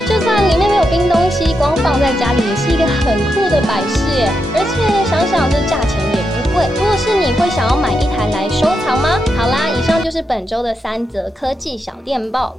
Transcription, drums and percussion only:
0.07 closed hi-hat
0.21 closed hi-hat
0.38 closed hi-hat
0.51 kick, closed hi-hat
0.69 closed hi-hat
0.83 kick, closed hi-hat
1.00 closed hi-hat
1.14 snare, tambourine
1.31 closed hi-hat
1.45 kick, open hi-hat
1.62 closed hi-hat
1.76 closed hi-hat
1.94 closed hi-hat
2.07 closed hi-hat
2.25 closed hi-hat
2.39 snare, tambourine
2.56 closed hi-hat
2.70 kick, closed hi-hat
2.87 closed hi-hat
3.01 kick, closed hi-hat
3.18 closed hi-hat
3.32 closed hi-hat
3.50 closed hi-hat
3.63 snare, tambourine
3.81 closed hi-hat
3.95 kick, open hi-hat
4.13 closed hi-hat
4.26 closed hi-hat
4.43 closed hi-hat
4.57 closed hi-hat
4.75 closed hi-hat
4.89 snare, tambourine
5.06 closed hi-hat
5.20 closed hi-hat
5.37 closed hi-hat
5.51 kick, closed hi-hat
5.69 closed hi-hat
5.82 kick, closed hi-hat
6.00 closed hi-hat
6.14 snare, tambourine
6.31 closed hi-hat
6.45 kick, open hi-hat
6.62 closed hi-hat
6.76 closed hi-hat
6.93 closed hi-hat
7.07 closed hi-hat
7.24 closed hi-hat
7.38 snare, tambourine
7.55 closed hi-hat
7.69 kick, closed hi-hat
7.87 closed hi-hat
8.01 kick, closed hi-hat
8.18 closed hi-hat
8.32 closed hi-hat
8.49 closed hi-hat
8.63 snare, tambourine
8.81 closed hi-hat
8.95 open hi-hat
9.13 closed hi-hat
9.26 kick, closed hi-hat
9.44 closed hi-hat
9.58 closed hi-hat
9.75 closed hi-hat
9.89 snare, tambourine

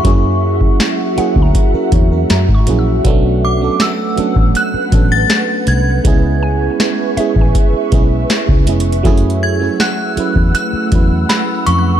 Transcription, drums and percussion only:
0.05 kick, closed hi-hat
0.61 kick
0.80 snare, closed hi-hat
1.18 closed hi-hat
1.36 kick
1.55 kick, closed hi-hat
1.92 kick, closed hi-hat
2.30 snare, closed hi-hat
2.49 kick
2.67 closed hi-hat
3.05 kick, closed hi-hat
3.80 snare, closed hi-hat
4.17 closed hi-hat
4.36 kick
4.55 closed hi-hat
4.92 kick, closed hi-hat
5.30 snare, closed hi-hat
5.67 closed hi-hat
6.05 kick, closed hi-hat
6.80 snare, closed hi-hat
7.17 closed hi-hat
7.36 kick
7.55 kick, closed hi-hat
7.92 kick, closed hi-hat
8.30 snare, closed hi-hat
8.49 kick
8.67 closed hi-hat, open hi-hat
8.80 closed hi-hat
8.92 closed hi-hat
9.05 kick, closed hi-hat
9.17 closed hi-hat
9.30 closed hi-hat
9.80 snare, closed hi-hat
10.17 closed hi-hat
10.36 kick
10.55 closed hi-hat
10.92 kick, closed hi-hat
11.29 snare, closed hi-hat
11.67 closed hi-hat

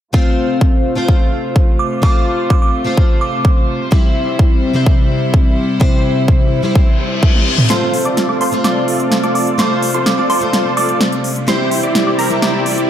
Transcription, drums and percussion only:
0.14 kick
0.61 kick
1.08 kick
1.56 kick
2.03 kick
2.50 kick
2.97 kick
3.45 kick
3.92 kick
4.39 kick
4.86 kick
5.34 kick
5.81 kick
6.28 kick
6.75 kick
7.23 kick, high tom
7.34 high tom
7.58 mid tom
7.70 snare, closed hi-hat
7.94 open hi-hat
8.05 closed hi-hat
8.17 snare, closed hi-hat
8.41 open hi-hat
8.53 closed hi-hat
8.64 snare, closed hi-hat
8.88 open hi-hat
9.00 closed hi-hat
9.12 snare, closed hi-hat
9.23 closed hi-hat
9.35 open hi-hat
9.47 closed hi-hat
9.59 snare, closed hi-hat
9.83 open hi-hat
9.94 closed hi-hat
10.06 snare, closed hi-hat
10.30 open hi-hat
10.42 closed hi-hat
10.53 snare, closed hi-hat
10.77 open hi-hat
10.89 closed hi-hat
11.01 snare, closed hi-hat
11.12 closed hi-hat
11.24 open hi-hat
11.36 closed hi-hat
11.48 snare, closed hi-hat
11.71 open hi-hat
11.83 closed hi-hat
11.95 snare, closed hi-hat
12.19 open hi-hat
12.31 closed hi-hat
12.42 snare, closed hi-hat
12.66 open hi-hat
12.78 closed hi-hat

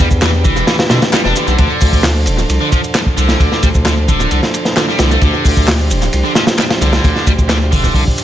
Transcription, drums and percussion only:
0.00 kick
0.11 kick, shaker
0.22 snare, clap, ride, shaker
0.45 kick, ride, shaker
0.56 ride, shaker
0.67 snare, ride, shaker
0.79 snare, ride
0.90 snare, ride, shaker
1.02 snare, ride, shaker
1.13 snare, clap, ride, shaker
1.25 snare
1.36 ride, shaker
1.48 shaker
1.58 kick, ride, shaker
1.80 kick, open hi-hat, shaker
1.92 kick, shaker
2.03 snare, clap, ride, shaker
2.26 ride, shaker
2.38 shaker
2.50 ride, shaker
2.72 kick, ride, shaker
2.84 shaker
2.94 snare, clap, ride, shaker
3.06 kick
3.18 ride, shaker
3.29 snare, shaker
3.40 kick, ride, shaker
3.52 snare
3.63 kick, ride, shaker
3.75 kick, shaker
3.85 snare, clap, ride, shaker
4.08 kick, ride, shaker
4.20 ride, shaker
4.31 ride, shaker
4.43 snare
4.54 ride, shaker
4.65 snare, shaker
4.77 snare, clap, ride, shaker
4.88 snare
4.99 snare, ride, shaker
5.11 shaker
5.21 kick, ride, shaker
5.45 kick, open hi-hat, shaker
5.57 kick, shaker
5.68 snare, clap, ride, shaker
5.91 ride, shaker
6.02 shaker
6.13 ride, shaker
6.35 snare, ride, shaker
6.47 snare, ride, shaker
6.58 snare, clap, ride, shaker
6.70 snare, ride
6.82 ride, shaker
6.93 snare, shaker
7.04 kick, ride, shaker
7.16 snare
7.27 kick, ride, shaker
7.38 kick, shaker
7.49 snare, clap, ride, shaker
7.72 kick, open hi-hat, shaker
7.84 kick, shaker
7.94 kick, open hi-hat, shaker
8.07 kick
8.18 ride, shaker

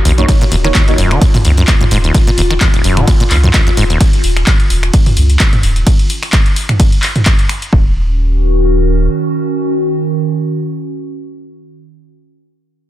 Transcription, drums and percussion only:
0.05 open hi-hat
0.18 closed hi-hat
0.28 kick, closed hi-hat, ride
0.41 closed hi-hat
0.52 open hi-hat
0.64 finger snap, closed hi-hat
0.75 kick, clap, closed hi-hat, ride
0.88 closed hi-hat
0.98 open hi-hat
1.11 finger snap, closed hi-hat
1.21 kick, closed hi-hat, ride
1.34 mid tom, open hi-hat
1.45 open hi-hat
1.57 closed hi-hat
1.68 kick, clap, closed hi-hat, ride
1.81 closed hi-hat, mid tom
1.91 open hi-hat
2.04 closed hi-hat
2.14 kick, closed hi-hat, ride
2.27 closed hi-hat
2.38 open hi-hat
2.51 finger snap, closed hi-hat
2.61 kick, clap, closed hi-hat, ride
2.74 closed hi-hat
2.84 open hi-hat
2.97 finger snap, closed hi-hat, mid tom
3.07 kick, closed hi-hat, ride
3.20 closed hi-hat
3.30 clap, open hi-hat
3.44 closed hi-hat, mid tom
3.54 kick, clap, closed hi-hat, ride
3.67 closed hi-hat
3.77 open hi-hat
3.90 closed hi-hat
4.01 kick, closed hi-hat, ride
4.13 closed hi-hat
4.24 open hi-hat
4.37 finger snap, closed hi-hat
4.47 kick, clap, closed hi-hat, ride
4.60 closed hi-hat
4.70 open hi-hat
4.83 finger snap, closed hi-hat
4.93 kick, closed hi-hat, ride
5.06 mid tom, open hi-hat
5.17 open hi-hat
5.30 closed hi-hat
5.40 kick, clap, closed hi-hat, ride
5.53 closed hi-hat, mid tom
5.63 open hi-hat
5.76 closed hi-hat
5.87 kick, closed hi-hat, ride
5.99 closed hi-hat
6.10 open hi-hat
6.23 finger snap, open hi-hat
6.33 kick, clap, closed hi-hat, ride
6.46 closed hi-hat
6.56 open hi-hat
6.69 finger snap, closed hi-hat, mid tom
6.80 kick, closed hi-hat, ride
6.92 closed hi-hat
7.03 clap, open hi-hat
7.16 closed hi-hat, mid tom
7.26 kick, clap, closed hi-hat, ride
7.39 closed hi-hat
7.49 finger snap, open hi-hat
7.62 closed hi-hat
7.73 kick

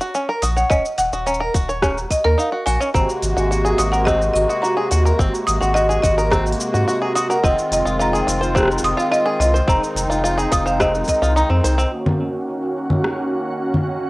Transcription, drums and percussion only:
0.01 cabasa
0.15 cabasa
0.42 open hi-hat, cabasa
0.57 cabasa
0.70 kick, cabasa
0.85 cabasa
0.98 open hi-hat, cabasa
1.13 cabasa
1.27 cabasa
1.34 cabasa
1.54 kick, open hi-hat, cabasa
1.69 cabasa
1.82 kick, cross-stick, cabasa
1.98 cabasa
2.10 kick, open hi-hat, cabasa
2.39 cabasa
2.67 open hi-hat, cabasa
2.81 cabasa
2.94 kick, cabasa
3.09 cabasa
3.22 open hi-hat, cabasa
3.38 cabasa
3.52 cabasa
3.66 cabasa
3.79 open hi-hat, cabasa
3.93 cabasa
4.07 kick, cross-stick, cabasa
4.22 cabasa
4.36 cabasa
4.50 cabasa
4.64 cabasa
4.91 open hi-hat, cabasa
5.06 cabasa
5.19 kick, cabasa
5.35 cabasa
5.48 open hi-hat, cabasa
5.62 cabasa
5.76 cabasa
5.91 cabasa
6.03 kick, open hi-hat, cabasa
6.18 cabasa
6.31 kick, cross-stick, cabasa
6.46 cabasa
6.52 open hi-hat
6.60 cabasa
6.75 cabasa
6.88 cabasa
7.16 open hi-hat, cabasa
7.31 cabasa
7.44 kick, cabasa
7.59 cabasa
7.72 open hi-hat, cabasa
7.87 cabasa
8.01 cabasa
8.15 cabasa
8.28 open hi-hat, cabasa
8.43 cabasa
8.56 kick, cross-stick, cabasa
8.58 cross-stick
8.60 cross-stick
8.63 cross-stick
8.65 cross-stick
8.68 cross-stick, cabasa
8.78 cabasa
8.84 open hi-hat
8.99 cabasa
9.14 cabasa
9.41 open hi-hat, cabasa
9.56 cabasa
9.68 kick, cabasa
9.84 cabasa
9.96 open hi-hat, cabasa
10.11 cabasa
10.25 cabasa
10.39 cabasa
10.52 kick, open hi-hat, cabasa
10.67 cabasa
10.80 kick, cross-stick, cabasa
10.95 cabasa
11.04 kick, open hi-hat, cabasa
11.09 cabasa
11.23 cabasa
11.37 cabasa
11.64 open hi-hat, cabasa
11.79 cabasa
12.06 low conga
12.90 low conga
13.04 cross-stick
13.74 low conga

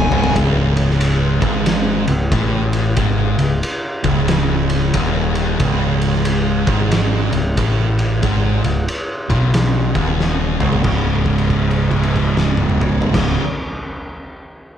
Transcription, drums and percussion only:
0.12 floor tom
0.24 floor tom
0.36 kick, ride
0.77 ride
0.90 snare
1.01 ride
1.42 kick, ride
1.66 snare, ride
2.08 ride
2.32 kick, ride
2.73 ride
2.97 kick, ride
3.39 ride
3.63 ride
4.04 kick, ride
4.28 snare, ride
4.70 ride
4.94 kick, ride
5.35 ride
5.60 kick, ride
6.02 ride
6.14 snare
6.25 ride
6.67 kick, ride
6.92 snare, ride
7.33 ride
7.57 kick, ride
7.99 ride
8.23 kick, ride
8.64 ride
8.88 ride
9.30 kick, ride
9.54 snare, ride
9.95 kick, ride
10.20 snare
10.60 mid tom
10.73 floor tom
10.84 kick, crash
11.26 kick, crash
11.38 crash
11.50 kick, crash
11.71 crash
11.91 kick, crash
12.03 crash
12.16 kick, crash
12.37 snare
12.57 high tom
12.70 mid tom
12.81 mid tom
13.02 floor tom
13.14 kick, snare, crash

